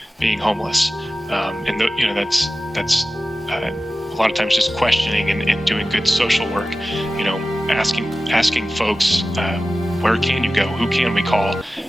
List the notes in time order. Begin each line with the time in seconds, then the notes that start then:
0.18 D#2 F4 G5 A#5
0.55 F4
0.93 G4
1.29 A#4
1.66 G4
2.04 F4
2.40 D#2
2.77 A#2
3.14 G4
3.52 A#4
3.90 G4
4.28 F4 C5
4.66 D#2 D#3 G3 G4 A#4 F5 G5, triangle
5.05 G3
5.43 F4
5.79 A#2 G4 A4
6.17 F4
6.54 G3
6.91 D#3 G4
7.29 D#4
7.64 F4
8.01 D#4 G4
8.37 F4
8.73 G3
9.10 F2 F3 G3 G4 F5 G5
9.46 F4
9.83 G4
10.19 C3 G4 F5
10.56 G4
10.92 F4
11.27 F3 A#4